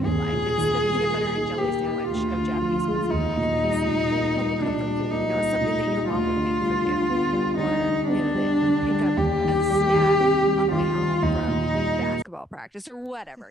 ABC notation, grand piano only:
X:1
M:3/4
L:1/16
Q:1/4=59
K:Eb
V:1 name="Grand piano" clef=bass
E,, B,, E, G, B, E B, E D,, D, F, A, | E,, B,, G, B,, B, G, B,, G, B, G, B,, G, | D,, D, G, D, =B, G, D, G, B, G, D, G, | E,, E, G, E, C G, E, G, E,, B,, G, B, |]